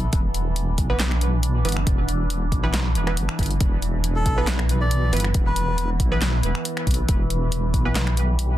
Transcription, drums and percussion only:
0.13 kick loud
0.13 closed hi-hat medium
0.34 closed hi-hat medium
0.56 closed hi-hat medium
0.78 kick medium
0.78 closed hi-hat medium
1.00 snare loud
1.00 clap medium
1.00 closed hi-hat medium
1.11 finger snap medium
1.21 closed hi-hat medium
1.43 closed hi-hat medium
1.65 closed hi-hat soft
1.69 closed hi-hat medium
1.72 closed hi-hat medium
1.77 finger snap medium
1.87 kick loud
1.87 closed hi-hat medium
2.09 closed hi-hat medium
2.30 closed hi-hat medium
2.52 kick medium
2.52 closed hi-hat soft
2.74 snare loud
2.74 clap medium
2.74 closed hi-hat medium
2.95 closed hi-hat medium
3.07 finger snap medium
3.17 closed hi-hat medium
3.29 finger snap medium
3.39 kick medium
3.39 closed hi-hat soft
3.43 closed hi-hat medium
3.46 closed hi-hat medium
3.51 closed hi-hat soft
3.61 kick loud
3.61 closed hi-hat medium
3.82 closed hi-hat medium
4.04 closed hi-hat medium
4.26 kick medium
4.26 closed hi-hat soft
4.47 snare loud
4.47 clap medium
4.47 closed hi-hat medium
4.59 finger snap medium
4.69 closed hi-hat medium
4.91 closed hi-hat medium
5.13 closed hi-hat soft
5.17 closed hi-hat medium
5.20 closed hi-hat medium
5.24 finger snap medium
5.34 kick loud
5.34 closed hi-hat medium
5.56 closed hi-hat medium
5.78 closed hi-hat medium
6.00 kick medium
6.00 closed hi-hat medium
6.22 snare loud
6.22 clap medium
6.22 closed hi-hat medium
6.43 closed hi-hat medium
6.55 finger snap medium
6.65 closed hi-hat medium
6.77 finger snap medium
6.87 kick medium
6.87 closed hi-hat soft
6.91 closed hi-hat medium
6.94 closed hi-hat medium
7.09 kick loud
7.09 closed hi-hat medium
7.30 closed hi-hat medium
7.52 closed hi-hat medium
7.74 kick medium
7.74 closed hi-hat medium
7.95 snare loud
7.95 clap medium
7.95 closed hi-hat medium
8.07 finger snap medium
8.17 closed hi-hat medium
8.39 closed hi-hat medium

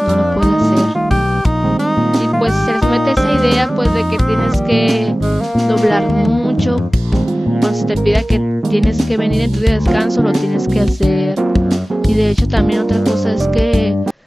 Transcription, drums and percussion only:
0.09 closed hi-hat medium
0.43 kick medium
0.43 closed hi-hat medium
0.63 snare soft
0.77 snare loud
0.77 closed hi-hat medium
1.11 kick medium
1.11 open hi-hat medium
1.45 kick medium
1.45 closed hi-hat medium
1.79 closed hi-hat medium
2.14 snare loud
2.14 closed hi-hat medium
2.48 open hi-hat medium
2.83 kick medium
2.83 closed hi-hat medium
3.17 kick medium
3.17 closed hi-hat soft
3.37 snare soft
3.51 snare medium
3.51 closed hi-hat medium
3.85 kick medium
3.85 open hi-hat medium
4.19 kick medium
4.19 closed hi-hat medium
4.54 kick medium
4.54 closed hi-hat medium
4.88 snare loud
4.88 closed hi-hat medium
5.22 open hi-hat medium
5.43 snare soft
5.57 snare medium
5.76 snare soft
6.10 high tom medium
6.25 mid tom medium
6.59 floor tom medium
6.78 floor tom medium
6.93 kick medium
6.93 crash medium
7.12 kick medium
7.12 snare soft
7.28 closed hi-hat medium
7.62 snare loud
7.62 closed hi-hat medium
7.96 closed hi-hat medium
8.15 kick medium
8.15 snare soft
8.30 kick medium
8.30 closed hi-hat medium
8.65 closed hi-hat medium
8.83 kick medium
8.99 snare loud
8.99 closed hi-hat medium
9.33 open hi-hat medium
9.52 snare soft
9.67 kick medium
9.67 closed hi-hat medium
9.86 kick medium
9.86 snare soft
10.00 closed hi-hat medium
10.34 snare loud
10.34 closed hi-hat medium
10.69 open hi-hat medium
10.88 kick medium
11.03 kick medium
11.03 closed hi-hat medium
11.36 closed hi-hat medium
11.55 kick medium
11.71 snare loud
11.71 closed hi-hat medium
12.04 kick medium
12.04 open hi-hat medium
12.38 kick medium
12.38 closed hi-hat medium
12.57 kick medium
12.72 snare soft
12.72 closed hi-hat medium
12.92 snare soft
13.06 snare loud
13.06 closed hi-hat medium
13.40 closed hi-hat medium
13.58 kick medium
13.73 kick medium
13.73 closed hi-hat medium

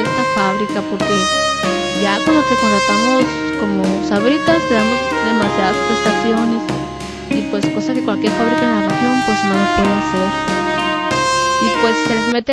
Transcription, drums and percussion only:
0.05 kick medium
0.05 ride medium
0.37 ride medium
0.69 snare soft
0.69 ride medium
1.00 kick loud
1.00 ride medium
1.31 ride medium
1.63 snare loud
1.63 ride medium
1.95 snare soft
1.95 ride medium
2.26 kick loud
2.26 ride medium
2.58 snare soft
2.58 ride medium
2.90 ride medium
3.22 kick loud
3.22 ride medium
3.53 ride medium
3.84 snare loud
3.84 ride medium
4.16 kick medium
4.16 snare soft
4.16 ride medium
4.47 kick loud
4.47 ride medium
4.79 snare soft
4.79 ride medium
5.10 ride medium
5.42 kick loud
5.42 ride medium
5.74 snare soft
5.74 ride medium
6.06 snare loud
6.06 ride medium
6.37 snare soft
6.37 ride medium
6.69 kick loud
6.69 snare soft
6.69 ride medium
7.00 snare soft
7.00 ride medium
7.32 ride medium
7.63 kick loud
7.63 ride medium
7.95 ride medium
8.27 snare loud
8.27 ride medium
8.58 kick medium
8.58 ride medium
8.90 kick loud
8.90 ride medium
9.22 ride medium
9.54 ride medium
9.85 kick loud
9.85 ride medium
10.16 ride medium
10.48 snare loud
10.48 ride medium
10.79 ride medium
11.11 kick loud
11.11 ride medium
11.42 ride medium
11.74 ride medium
12.05 kick loud
12.05 closed hi-hat medium

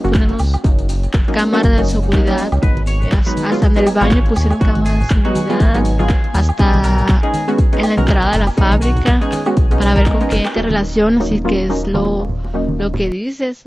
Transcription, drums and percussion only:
0.04 maracas soft
0.14 kick loud
0.14 clap loud
0.14 closed hi-hat medium
0.14 maracas medium
0.29 closed hi-hat soft
0.39 open hi-hat loud
0.39 high woodblock medium
0.39 maracas medium
0.54 closed hi-hat soft
0.54 high woodblock medium
0.54 maracas soft
0.64 kick loud
0.64 closed hi-hat medium
0.64 maracas medium
0.78 closed hi-hat soft
0.78 maracas soft
0.89 open hi-hat loud
0.89 maracas medium
1.03 closed hi-hat soft
1.03 maracas soft
1.14 kick loud
1.14 clap loud
1.14 closed hi-hat medium
1.14 maracas medium
1.28 closed hi-hat soft
1.38 open hi-hat loud
1.38 maracas loud
1.54 maracas soft
1.63 kick loud
1.63 closed hi-hat medium
1.63 maracas medium
1.78 closed hi-hat medium
1.78 maracas soft
1.88 open hi-hat loud
1.88 maracas medium
2.02 maracas soft
2.13 kick loud
2.13 clap loud
2.13 closed hi-hat medium
2.13 maracas medium
2.27 closed hi-hat soft
2.27 maracas soft
2.38 open hi-hat loud
2.38 maracas loud
2.52 closed hi-hat soft
2.52 high woodblock medium
2.52 maracas soft
2.63 kick loud
2.63 closed hi-hat medium
2.63 maracas medium
2.77 closed hi-hat soft
2.77 high bongo medium
2.77 high conga medium
2.87 open hi-hat loud
2.87 maracas medium
3.02 low conga medium
3.02 maracas soft
3.12 kick loud
3.12 clap loud
3.12 closed hi-hat medium
3.12 maracas medium
3.27 closed hi-hat soft
3.37 open hi-hat loud
3.37 high conga medium
3.37 maracas medium
3.52 maracas soft
3.62 kick loud
3.62 closed hi-hat medium
3.62 maracas soft
3.76 closed hi-hat soft
3.76 maracas soft
3.87 open hi-hat loud
3.87 high woodblock medium
3.87 maracas medium
4.01 high conga medium
4.01 maracas soft
4.11 kick loud
4.11 clap loud
4.11 closed hi-hat medium
4.11 maracas soft
4.26 closed hi-hat soft
4.36 open hi-hat loud
4.36 low conga medium
4.36 high woodblock medium
4.36 maracas medium
4.50 closed hi-hat soft
4.50 high bongo medium
4.50 high woodblock medium
4.50 maracas soft
4.61 kick loud
4.61 closed hi-hat medium
4.61 maracas soft
4.75 closed hi-hat medium
4.75 high bongo medium
4.75 high conga medium
4.86 open hi-hat loud
4.86 maracas medium
5.00 low conga medium
5.00 maracas soft
5.10 kick loud
5.10 clap loud
5.10 closed hi-hat medium
5.10 maracas medium
5.25 closed hi-hat medium
5.35 open hi-hat loud
5.35 high conga medium
5.35 maracas medium
5.50 maracas soft
5.60 kick loud
5.60 closed hi-hat medium
5.60 maracas medium
5.74 closed hi-hat soft
5.74 maracas soft
5.85 open hi-hat loud
5.85 maracas medium
5.99 high conga medium
5.99 maracas soft
6.09 kick loud
6.09 clap loud
6.09 closed hi-hat medium
6.09 maracas medium
6.24 closed hi-hat soft
6.34 open hi-hat loud
6.34 maracas loud
6.49 closed hi-hat soft
6.49 high woodblock medium
6.49 maracas soft
6.59 kick loud
6.59 closed hi-hat medium
6.59 maracas soft
6.74 closed hi-hat medium
6.74 high bongo medium
6.74 high conga medium
6.84 open hi-hat loud
6.84 maracas medium
6.98 low conga medium
6.98 maracas soft
7.09 kick loud
7.09 clap loud
7.09 closed hi-hat medium
7.09 maracas medium
7.23 closed hi-hat medium
7.34 open hi-hat medium
7.34 high conga medium
7.34 maracas medium
7.48 maracas soft
7.58 kick loud
7.58 closed hi-hat medium
7.58 maracas soft
7.73 closed hi-hat medium
7.73 maracas soft
7.83 open hi-hat loud
7.83 high woodblock medium
7.83 maracas medium
7.97 high conga medium
7.97 maracas soft
8.08 kick loud
8.08 clap loud
8.08 closed hi-hat medium
8.08 maracas soft
8.22 closed hi-hat medium
8.33 open hi-hat loud
8.33 low conga medium
8.33 high woodblock medium
8.33 maracas medium
8.47 closed hi-hat soft
8.47 high bongo medium
8.47 high woodblock medium
8.47 maracas soft
8.58 kick loud
8.58 closed hi-hat medium
8.58 maracas soft
8.72 closed hi-hat medium
8.72 high bongo medium
8.72 high conga medium
8.72 maracas soft
8.82 open hi-hat loud
8.82 maracas medium
8.96 closed hi-hat soft
8.96 low conga medium
8.96 maracas soft
9.07 kick loud
9.07 clap loud
9.07 closed hi-hat medium
9.07 maracas medium
9.21 closed hi-hat medium
9.21 maracas soft
9.32 clap medium
9.32 open hi-hat loud
9.32 high conga medium
9.32 maracas medium
9.46 closed hi-hat soft
9.46 high woodblock medium
9.46 maracas soft
9.57 kick loud
9.57 closed hi-hat medium
9.57 maracas soft
9.71 closed hi-hat medium
9.71 maracas soft
9.81 open hi-hat loud
9.81 maracas medium
9.95 kick medium
9.95 closed hi-hat soft
9.95 high conga medium
9.95 maracas soft
10.06 kick loud
10.06 clap loud
10.06 closed hi-hat medium
10.06 maracas medium
10.20 closed hi-hat medium
10.20 maracas soft
10.31 clap medium
10.31 open hi-hat loud
10.31 maracas medium
10.45 clap loud
10.45 open hi-hat medium
10.45 high bongo medium
10.45 high woodblock medium
10.45 maracas soft
10.70 high bongo soft
10.70 high conga medium
11.21 high bongo medium
11.31 high conga medium
11.56 high bongo soft
11.95 high conga medium
12.05 high bongo medium
12.29 low conga medium
12.44 high bongo soft
12.68 high conga medium
12.94 high bongo medium
12.94 low conga medium

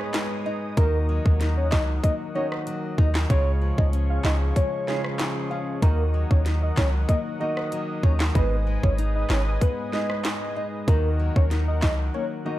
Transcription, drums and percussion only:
0.14 snare loud
0.14 clap loud
0.14 closed hi-hat medium
0.77 kick loud
0.77 closed hi-hat medium
1.26 kick loud
1.41 snare medium
1.41 closed hi-hat medium
1.72 kick loud
1.72 snare loud
1.72 clap loud
2.04 kick loud
2.04 closed hi-hat medium
2.52 cross-stick medium
2.67 closed hi-hat medium
2.98 kick loud
3.15 snare loud
3.15 clap loud
3.30 kick loud
3.30 closed hi-hat medium
3.78 kick loud
3.93 closed hi-hat medium
4.25 snare loud
4.25 clap loud
4.56 kick medium
4.56 closed hi-hat medium
4.88 snare medium
5.04 cross-stick loud
5.19 snare loud
5.19 clap medium
5.19 closed hi-hat medium
5.82 kick loud
5.82 closed hi-hat medium
6.31 kick loud
6.46 snare medium
6.46 closed hi-hat medium
6.77 kick loud
6.77 snare loud
6.77 clap loud
7.09 kick loud
7.09 closed hi-hat medium
7.57 cross-stick loud
7.72 closed hi-hat medium
8.03 kick medium
8.20 snare loud
8.20 clap loud
8.35 kick loud
8.35 closed hi-hat medium
8.83 kick loud
8.98 closed hi-hat medium
9.30 snare loud
9.30 clap loud
9.61 kick loud
9.61 closed hi-hat medium
9.93 snare medium
10.10 cross-stick loud
10.25 snare loud
10.25 clap medium
10.25 closed hi-hat medium
10.88 kick loud
10.88 closed hi-hat medium
11.36 kick loud
11.51 snare medium
11.51 closed hi-hat medium
11.82 kick loud
11.82 snare loud
11.82 clap loud

